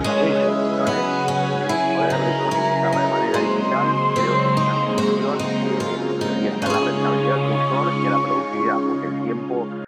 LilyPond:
<<
  \new Staff \with { instrumentName = "Soft synth lead" } { \time 4/4 \key des \major \tempo 4 = 73 cis''8 e''8 fis''4 gis''8 bes''4. | c'''2. r4 | des'''1 | }
  \new Staff \with { instrumentName = "Twelve-string acoustic guitar" } { \time 4/4 \key des \major gis4 b8 cis'8 e'8 ees'8 e'8 ees'8 | aes4 c'8 ees'8 ges'8 ees'8 f'8 ees'8 | <des' f' aes' des''>1 | }
  \new Staff \with { instrumentName = "String machine" } { \time 4/4 \key des \major << { <fis des' gis' b'>1 | <aes bes c'>1 | <des aes des' ees' f'>1 | } \\ { cis1~ | cis1 | r1 | } >> }
>>